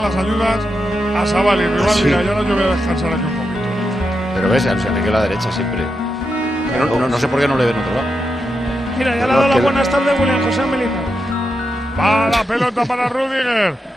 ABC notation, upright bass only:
X:1
M:7/4
L:1/8
Q:1/4=136
K:Elyd
V:1 name="Upright bass" clef=bass
C,,2 G,,,2 C,,2 G,,,2 C,,2 G,,,2 C,,2 | D,,2 A,,,2 D,,2 A,,,2 D,,2 A,,,2 D,,2 | E,,2 B,,, z E,,2 B,,,2 E,,2 B,,,2 E,,2 | F,,2 C,, z F,,2 C,,2 F,,2 C,,2 F,,2 |]